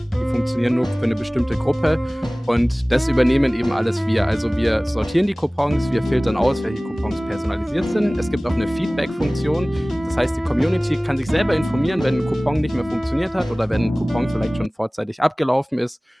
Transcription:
0.12 A1 C4, kick, closed hi-hat
0.34 closed hi-hat
0.47 closed hi-hat
0.68 E4, muted upright bass stroke, closed hi-hat
0.83 G1 D4, snare
1.03 closed hi-hat
1.17 closed hi-hat
1.38 C4, kick, closed hi-hat
1.52 A1, closed hi-hat
1.73 closed hi-hat
1.86 kick, closed hi-hat
2.08 muted upright bass stroke, closed hi-hat
2.22 A#1, snare
2.43 closed hi-hat
2.56 B1, kick, closed hi-hat
2.79 closed hi-hat
2.91 E4, closed hi-hat
3.13 closed hi-hat
3.26 closed hi-hat
3.48 F4, muted upright bass stroke, closed hi-hat
3.62 G2, snare
3.83 closed hi-hat
3.96 E4, closed hi-hat
4.18 kick, closed hi-hat
4.31 E2 D4, closed hi-hat
4.52 kick, closed hi-hat
4.64 kick, closed hi-hat
4.87 muted upright bass stroke, kick, closed hi-hat
5.01 F2, snare
5.23 closed hi-hat
5.36 closed hi-hat
5.58 closed hi-hat
5.68 C2 G3 B3 C4 D4 E4, kick, closed hi-hat
5.73 E4
5.92 closed hi-hat
6.03 G3 B3 C4 D4 G4, closed hi-hat
6.27 F4, muted upright bass stroke, closed hi-hat
6.39 D2 G3 B3 C4 D4 G4, snare
6.62 closed hi-hat
6.76 closed hi-hat
6.97 kick, closed hi-hat
7.11 E2 E4, closed hi-hat
7.32 closed hi-hat
7.44 kick, closed hi-hat
7.67 D4, muted upright bass stroke, closed hi-hat
7.78 D#2 F#3 A#3 C#4 D#4 E4 F4, snare
7.88 F4
8.02 closed hi-hat
8.15 kick, closed hi-hat
8.37 closed hi-hat
8.48 D2 F3 A3 C4 D4 E4, kick, closed hi-hat
8.71 closed hi-hat
8.82 F3 A3 C4 D4 E4, closed hi-hat
9.06 F4, muted upright bass stroke, closed hi-hat
9.17 C2 F3 A3 C4 D4 E4 G4, snare
9.40 closed hi-hat
9.54 closed hi-hat
9.75 kick, closed hi-hat
9.89 E2 E4, closed hi-hat
10.10 kick, closed hi-hat
10.23 kick, closed hi-hat
10.45 D4, muted upright bass stroke, kick, closed hi-hat
10.59 G#1 F4, snare
10.81 closed hi-hat
10.94 closed hi-hat
11.16 closed hi-hat
11.26 A1 G3 A3 B3 C4 E4, kick, closed hi-hat
11.50 closed hi-hat
11.61 G3 A3 B3 C4 E4, closed hi-hat
11.85 G4, muted upright bass stroke, closed hi-hat
11.96 B1 G3 A3 B3 C4 E4 A4
12.01 snare
12.20 closed hi-hat
12.34 closed hi-hat
12.55 kick, closed hi-hat
12.69 G1 E4, closed hi-hat
12.90 closed hi-hat
13.03 kick, closed hi-hat
13.26 muted upright bass stroke, closed hi-hat
13.39 A1, snare
13.60 closed hi-hat
13.71 B1 F3 A3 B3 D4, kick, closed hi-hat
13.75 E4
13.95 closed hi-hat
14.08 D4, closed hi-hat
14.29 closed hi-hat
14.40 F3 A3 B3 D4 E4, closed hi-hat

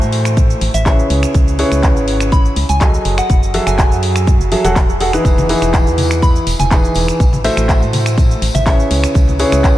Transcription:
Already playing: A3 E4 F#4 A4 C5
0.01 A2, shaker
0.13 open hi-hat
0.25 finger snap, closed hi-hat, shaker
0.37 kick, closed hi-hat, shaker
0.50 shaker
0.61 A1, open hi-hat
0.74 A1 E5, closed hi-hat, shaker
0.86 C#3 E4 G#4 B4 C#5 E5, kick, clap, open hi-hat, shaker
0.99 shaker
1.10 C#2, open hi-hat
1.23 finger snap, closed hi-hat, shaker
1.34 C#2, kick, closed hi-hat, shaker
1.48 shaker
1.59 C#3 E4 G#4 B4 C#5, open hi-hat
1.72 C#2, finger snap, closed hi-hat, shaker
1.83 kick, clap, closed hi-hat, shaker
1.96 G#1, shaker
2.08 open hi-hat
2.20 finger snap, closed hi-hat, shaker
2.32 B5, kick, closed hi-hat, shaker
2.45 shaker
2.56 C#2, open hi-hat
2.69 C#2 G#5, closed hi-hat, shaker
2.81 F#3 F#4 G#4 A4 D#5, kick, clap, closed hi-hat, shaker
2.94 shaker
3.05 F#1, open hi-hat
3.18 F#5, finger snap, closed hi-hat, shaker
3.30 F#1, kick, closed hi-hat, shaker
3.43 shaker
3.54 F#3 F#4 G#4 A4 E5, open hi-hat
3.67 F#1 G#5, finger snap, closed hi-hat, shaker
3.78 kick, clap, closed hi-hat, shaker
3.91 F#2, shaker
4.03 open hi-hat
4.16 finger snap, closed hi-hat, shaker
4.27 kick, closed hi-hat, shaker
4.40 F#1, shaker
4.52 F#3 F#4 G#4 A4 E5, open hi-hat
4.64 E1 F#3 F#4 G#4 A4 F#5, closed hi-hat, shaker
4.76 kick, clap, open hi-hat, shaker
4.89 shaker
5.00 F#4 G#4 A4 F#5, open hi-hat
5.13 E3 D#4 E4 G#4 B4, finger snap, closed hi-hat, shaker
5.25 E1, kick, closed hi-hat, tambourine, shaker
5.37 tambourine, high conga, shaker
5.49 E3 D#4 E4 G#4 B4, open hi-hat, tambourine
5.62 E1, finger snap, closed hi-hat, tambourine, shaker
5.73 kick, clap, closed hi-hat, tambourine, shaker
5.86 E2, tambourine, shaker
5.98 open hi-hat, tambourine, high conga
6.11 finger snap, closed hi-hat, tambourine, shaker
6.22 B5, kick, closed hi-hat, tambourine, shaker
6.35 tambourine, shaker
6.47 E1, open hi-hat, tambourine
6.59 E1 G#5, closed hi-hat, tambourine, high conga, shaker
6.71 E3 D#4 E4 G#4 B4, kick, clap, closed hi-hat, tambourine, shaker
6.83 tambourine, shaker
6.95 E1, open hi-hat, tambourine
7.08 finger snap, closed hi-hat, tambourine, shaker
7.20 A1, kick, closed hi-hat, tambourine, shaker
7.33 tambourine, high conga, shaker
7.44 A3 E4 F#4 A4 C5 E5, open hi-hat, tambourine
7.57 A1, finger snap, closed hi-hat, shaker
7.69 kick, clap, closed hi-hat, tambourine, shaker
7.82 A2, tambourine, shaker
7.93 open hi-hat, tambourine, high conga
8.06 finger snap, closed hi-hat, tambourine, shaker
8.18 kick, closed hi-hat, tambourine, shaker
8.30 tambourine, shaker
8.42 A1, open hi-hat, tambourine
8.54 A1 E5, closed hi-hat, tambourine, high conga, shaker
8.66 C#3 E4 G#4 B4 C#5 E5, kick, clap, open hi-hat, tambourine, shaker
8.79 tambourine, shaker
8.91 C#2, open hi-hat, tambourine
9.04 finger snap, closed hi-hat, tambourine, shaker
9.15 C#2, kick, closed hi-hat, tambourine, shaker
9.28 tambourine, high conga, shaker
9.39 C#3 E4 G#4 B4 C#5, open hi-hat, tambourine
9.51 C#2, finger snap, closed hi-hat, tambourine, shaker
9.64 kick, clap, closed hi-hat, tambourine, shaker

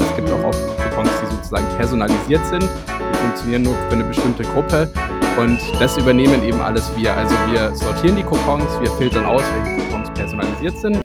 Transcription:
Already playing: C#5
0.00 E2 C#4 E4 A4 C#5, snare, closed hi-hat, tambourine
0.26 A2 E3 C#4 F#4, kick, closed hi-hat, tambourine
0.52 kick, closed hi-hat, tambourine
0.66 snare
0.78 A1 C#3 A3 E4, kick, closed hi-hat, tambourine
0.90 E3 C#4 A4, closed hi-hat
1.04 A1 C#3 A3 C#4 E4 A4 C#5, snare, closed hi-hat, tambourine
1.30 E1, kick, closed hi-hat, tambourine
1.44 F1
1.55 F#1 F#3 C#4 A4, kick, closed hi-hat, tambourine
1.70 closed hi-hat
1.83 kick, snare, closed hi-hat, tambourine
1.96 G#1
2.08 A1 C#4 F#4 A4 C#5, snare, closed hi-hat, tambourine
2.33 G#1 F#3 C#4 A4, kick, closed hi-hat, tambourine
2.61 kick, closed hi-hat, tambourine
2.74 snare
2.86 A1 C#3 A3 F#4, closed hi-hat, tambourine
2.99 F#3 C#4 A4
3.12 A1 C#3 A3 C#4 F#4 A4 C#5, snare, closed hi-hat, tambourine
3.39 E1, open hi-hat, tambourine
3.52 F1, snare
3.64 F#1 F#3 C#4 G#4, kick, closed hi-hat, tambourine
3.72 A4
3.90 kick, closed hi-hat, tambourine
4.04 G#1
4.17 A1 C#4 F#4 A4 C#5, snare, closed hi-hat, tambourine
4.43 G#1 F#3 C#4 A4, closed hi-hat, tambourine
4.69 kick, closed hi-hat, tambourine
4.95 A1 C#3 A3 F#4, kick, closed hi-hat, tambourine
5.09 F#3 C#4 A4
5.21 A1 C#3 A3 C#4 F#4 A4 C#5, snare, closed hi-hat, tambourine
5.47 G1 A4, kick, open hi-hat, tambourine
5.61 G#1, snare
5.67 A#4
5.73 A1 E3 C4 A4 B4, kick, closed hi-hat, tambourine
5.80 C#4
5.87 closed hi-hat
6.00 kick, snare, closed hi-hat, tambourine
6.13 B1
6.25 C#2 C#4 E4 A4 C#5, snare, closed hi-hat, tambourine
6.50 B1 E3 C#4 A4, kick, closed hi-hat, tambourine
6.77 kick, closed hi-hat, tambourine
6.91 snare
7.04 C#2 C#3 A3 E4, closed hi-hat, tambourine
7.16 E3 C#4 A4
7.30 C#3 A3 C#4 E4 A4 C#5, snare, closed hi-hat, tambourine
7.56 C#2, closed hi-hat, tambourine
7.80 A1 E3 C#4 A4, kick, closed hi-hat, tambourine
7.95 closed hi-hat
8.07 kick, snare, closed hi-hat, tambourine
8.21 B1
8.33 C#2 C#4 E4 A4 C#5, snare, closed hi-hat, tambourine
8.59 A1 E3 C#4 B4, kick, closed hi-hat, tambourine
8.85 kick, closed hi-hat, tambourine
8.99 A2 B4, snare
9.11 A2 C#3 A3 E4 A4, kick, closed hi-hat, tambourine
9.21 A1 E3 C#4 G#4 A4
9.31 A4
9.37 C#3 A3 C#4 E4 A4 C#5, tambourine
9.50 C#2
9.64 G#1 F#4, tambourine
9.78 snare
9.90 A1 C#3 E3 A3 C#4 E4 A4, kick, closed hi-hat
10.16 E2 A4, kick, closed hi-hat
10.42 C#2 C#4 E4 A4 C#5, snare, closed hi-hat
10.68 A1, kick, closed hi-hat
10.94 F#1 C#3 F#3 A3 C#4 F#4 A4 B4, kick, closed hi-hat

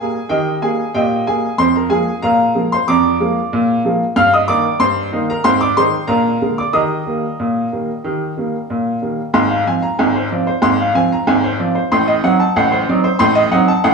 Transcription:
Already playing: G3 G#5
0.00 A#3 G#4
0.29 D#3 G4 D#5 G5
0.62 G3 A#3 G#4 G#5
0.94 A#2 G4 D#5 G5
1.27 G3 A#3 G#4 G#5
1.58 F2 C5 C6
1.76 A#4 A#5
1.90 F3 G#3 A#3 G#4 G#5
2.22 A#2 A#4 F5 A#5
2.55 F3 G#3 A#3
2.72 C5 C6
2.88 F2 D5 A#5 D6
3.20 F3 G#3 A#3
3.53 A#2
3.85 F3 G#3 A#3
4.16 G2 F5 F6
4.34 D#5 D#6
4.48 D#3 A#3 D#4 D5 D6
4.80 G2 C5 C6
5.12 D#3 A#3 D#4
5.30 A#4 A#5
5.44 G#2 C4 C5 C6
5.61 D5 D6
5.77 D#3 G#3 D#4 C5 C6
6.07 A#2 D4 A#4 F5 A#5
6.42 D3 G#3 A#3
6.58 D5 D6
6.73 D#3 G4 D#5 A#5 D#6
7.06 D#3 G3 A#3
7.40 A#2
7.72 D#3 G3 A#3
8.04 D#3 G4
8.37 D#3 G3 A#3
8.70 A#2
9.02 D#3 G3 A#3
9.33 G#1 G#2 C6
9.50 F5
9.67 F3 C4 G#5
9.82 A#5
9.99 G#1 G#2 G#5
10.15 C5
10.31 F3 C4 D5
10.47 C5
10.62 G#1 G#2 C6
10.80 F5
10.95 F3 C4 G#5
11.12 A#5
11.27 G#1 G#2 G#5
11.44 C5
11.60 F3 C4 D5
11.75 C5
11.92 A1 A2 C6
12.08 D#5
12.24 F#3 C4 D#4 F#5
12.40 A5
12.56 A1 A2 F#5
12.72 C5
12.89 F#3 C4 D#4 D5
13.04 C5
13.19 A1 A2 C6
13.35 D#5
13.52 F#3 C4 D#4 F#5
13.68 A5
13.84 A1 A2 F#5

